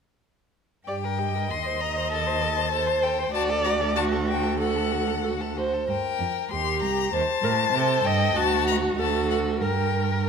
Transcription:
0.87 G2 G4 D5 G5
1.04 A#4
1.19 G4 D#5
1.35 A#4
1.51 D#2 D#5 C6
1.66 C5
1.81 D#5 A#5
1.96 C5
2.11 A4 A5
2.26 C5
2.42 A4
2.57 C5
2.72 A4 C5
2.87 C5
3.03 A4 G5
3.19 C5
3.33 D2 F#4 D5 A5
3.50 A4
3.64 F#4 A#5
3.81 A4
3.96 F#4 A5
4.12 A4
4.28 F#4 G5
4.44 A4
4.59 F#4 A4 F#5
4.76 A4
4.92 F#4
5.08 A4
5.23 F#4 A4
5.41 A4
5.56 F#4 C5
5.74 A4
5.88 G2 A#4 G5
6.19 F2
6.51 D#2 G4 C6
6.81 C2 A#5
7.12 D#2 C5 A5
7.42 A2 A#4
7.73 C3 A4 C5
8.04 G2 D#5 G5
8.35 D2 F#4 A5
8.67 A#5
8.97 D2 F#4 A4 A5
9.30 F#5
9.61 G2 A#4 G5

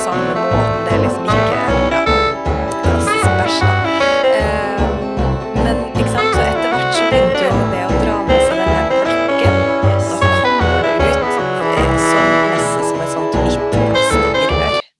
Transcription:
Already playing: A3 C4 F#4
0.11 B1 D3 F#3 A3 C4 F#4
0.35 A3 C4 F#4, muted upright bass stroke
0.50 A1 D3 A3 C4 F#4
0.73 A3 C4 F#4, muted upright bass stroke
0.89 G1 D3 A3 C4 F#4
1.13 A3 C4 F#4, muted upright bass stroke
1.28 A1 A2 E3 G3 A3 C#4 E4
1.51 G3 B3 C#4 E4, muted upright bass stroke
1.68 B1 A2 E3 G3 C#4 E4
1.90 G3 C#4 E4, muted upright bass stroke
2.06 C#2 E3 G3 C#4 E4 A4
2.29 G3 C#4 E4, muted upright bass stroke
2.45 D2 A2 E3 G3 C#4 E4
2.68 G3 C#4 E4, muted upright bass stroke
2.83 E2 A2 E3 G3 C#4 E4
3.06 G3 C#4 E4 A4, muted upright bass stroke
3.22 F#2 A2 E3 G3 C#4 E4 F#4
3.45 G3 C#4 E4, muted upright bass stroke
3.61 G2 E3 G3 C#4 E4 F#4
3.84 G3 C#4 E4, muted upright bass stroke
4.00 E2 A2 E3 G3 C#4 E4
4.23 G3 C4 C#4 E4, muted upright bass stroke
4.39 D2 D3 A3 C4 F#4
4.62 A3 C4 F#4, muted upright bass stroke
4.77 C#2 D3 A3 C4 F#4
5.01 A3 C4 F#4, muted upright bass stroke
5.17 C2 D3 A3 C4 F#4
5.40 A3 C4 F#4, muted upright bass stroke
5.55 B1 D3 A3 C4 F#4
5.79 A3 C4 F#4, muted upright bass stroke
5.94 A1 D3 A3 C4 F#4
6.18 A3 C4 F#4 A4, muted upright bass stroke
6.33 D2 D3 A3 C4 F#4
6.56 A3 C4 E4 F#4
6.72 C2 D3 A3 C4 F#4
6.95 A3 C4 E4 F#4, muted upright bass stroke
7.11 A#1 D3 A3 C4 F#4
7.34 A3 C4 D4 F#4, muted upright bass stroke
7.50 A1 A2 E3 G3 C#4 E4
7.73 G3 C#4 E4, muted upright bass stroke
7.88 B1 A2 E3 G3 C#4 E4
8.12 G3 C#4 E4, muted upright bass stroke
8.27 C#2 E3 G3 C4 C#4 E4
8.50 G3 C#4 E4, muted upright bass stroke
8.66 D2 A2 E3 G3 C#4 E4
8.89 G3 C4 C#4 E4, muted upright bass stroke
9.05 E2 A2 E3 G3 C#4 E4
9.27 G3 C#4 E4, muted upright bass stroke
9.43 F#2 A2 E3 G3 C#4 E4
9.66 G3 C#4 E4, muted upright bass stroke
9.82 G2 E3 G3 C#4 E4
10.05 G3 C#4 E4, muted upright bass stroke
10.21 F#2 A2 E3 G3 C#4 E4 C#5
10.44 G3 C#4 E4 B4
10.60 E2 B2 E3 G#3 D4 E4 F#4
10.83 E3 G#3 D4 E4, muted upright bass stroke
10.99 D2 E2 B2 E3 G#3 C#4 D4 E4
11.22 E3 G#3 B3 D4 E4, muted upright bass stroke
11.37 C#2 E3 F#3 G#3 D4 E4
11.61 E3 G#3 D4 E4, muted upright bass stroke
11.76 C2 E2 B2 E3 G#3 D4 E4
12.00 E3 G#3 D4 E4
12.16 B1 E2 B2 E3 G#3 D4 E4
12.39 E3 G#3 D4 E4, muted upright bass stroke
12.55 D2 E2 B2 E3 G#3 D4 E4
12.78 E3 G#3 D4 E4, muted upright bass stroke
12.93 C#2 E3 G#3 D4 E4
13.16 E3 G#3 D4 E4, muted upright bass stroke
13.32 B1 E2 B2 E3 G#3 D4 E4
13.56 E3 G#3 D4 E4, muted upright bass stroke
13.72 A1 A2 E3 G3 C#4 E4
13.95 G3 C#4 E4 C5, muted upright bass stroke
14.10 C#2 A2 E3 G3 C#4 E4 A4
14.34 G3 C#4 E4 C5, muted upright bass stroke
14.49 D2 D3 A3 C4 F#4 D5
14.72 A3 C4 F#4, muted upright bass stroke

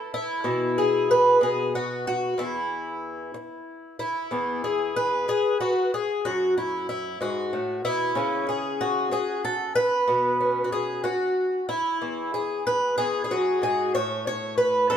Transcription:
Already playing: E4 A4
0.14 E4
0.44 B2 E3
0.78 G#4
1.11 B4
1.41 B2 G#4
1.75 F#4
2.07 F#4
2.38 E2 E4
3.34 muted twelve-string acoustic guitar stroke
3.99 E4
4.31 E2 B3
4.64 G#4
4.96 B4
5.28 G#4, muted twelve-string acoustic guitar stroke
5.60 F#4
5.94 G#4
6.25 F#2 F#4
6.58 E4
6.89 E4
7.21 G#2 F#4
7.53 A2
7.85 B2 E4
8.15 C#3 C#4
8.49 G#4
8.81 F#4
9.11 G#4, muted twelve-string acoustic guitar stroke
9.45 A4
9.75 B4
10.07 B2
10.40 C#4
10.64 F#4
10.72 G#4
11.04 F#4, muted twelve-string acoustic guitar stroke
11.69 E4
12.01 E2
12.34 G#4
12.67 B4
12.98 E2 G#4
13.24 G#4
13.31 F#2 F#4
13.62 G#2 G#4
13.94 A2 C#5
14.27 C#5
14.58 B4
14.90 F#2 A4

